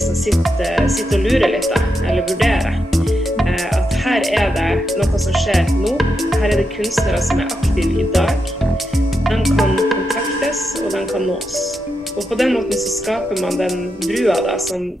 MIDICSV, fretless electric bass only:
0, 0, Header, 1, 2, 480
1, 0, Start_track
1, 0, Tempo, 652174
1, 1777, Time_signature, 4, 2, 24, 8
1, 10827, End_track
2, 0, Start_track
2, 0, Title_t, "Fretless electric bass"
2, 0, Program_c, 0, 35
2, 0, Note_on_c, 0, 28, 101
2, 151, Note_off_c, 0, 28, 0
2, 236, Note_on_c, 0, 40, 84
2, 298, Note_off_c, 0, 40, 0
2, 575, Note_on_c, 0, 28, 91
2, 663, Note_off_c, 0, 28, 0
2, 955, Note_on_c, 0, 28, 78
2, 1018, Note_off_c, 0, 28, 0
2, 1296, Note_on_c, 0, 28, 81
2, 1591, Note_off_c, 0, 28, 0
2, 1777, Note_on_c, 0, 28, 92
2, 2072, Note_off_c, 0, 28, 0
2, 2156, Note_on_c, 0, 40, 84
2, 2218, Note_off_c, 0, 40, 0
2, 2497, Note_on_c, 0, 28, 92
2, 2584, Note_off_c, 0, 28, 0
2, 2877, Note_on_c, 0, 28, 89
2, 2939, Note_off_c, 0, 28, 0
2, 3215, Note_on_c, 0, 28, 83
2, 3511, Note_off_c, 0, 28, 0
2, 3696, Note_on_c, 0, 28, 100
2, 3992, Note_off_c, 0, 28, 0
2, 4076, Note_on_c, 0, 40, 81
2, 4138, Note_off_c, 0, 40, 0
2, 4418, Note_on_c, 0, 28, 90
2, 4504, Note_off_c, 0, 28, 0
2, 4795, Note_on_c, 0, 28, 88
2, 4858, Note_off_c, 0, 28, 0
2, 5136, Note_on_c, 0, 28, 83
2, 5431, Note_off_c, 0, 28, 0
2, 5615, Note_on_c, 0, 28, 98
2, 5911, Note_off_c, 0, 28, 0
2, 5998, Note_on_c, 0, 40, 88
2, 6059, Note_off_c, 0, 40, 0
2, 6336, Note_on_c, 0, 28, 93
2, 6424, Note_off_c, 0, 28, 0
2, 6716, Note_on_c, 0, 28, 85
2, 7055, Note_off_c, 0, 28, 0
2, 7055, Note_on_c, 0, 35, 97
2, 7143, Note_off_c, 0, 35, 0
2, 10827, End_track
0, 0, End_of_file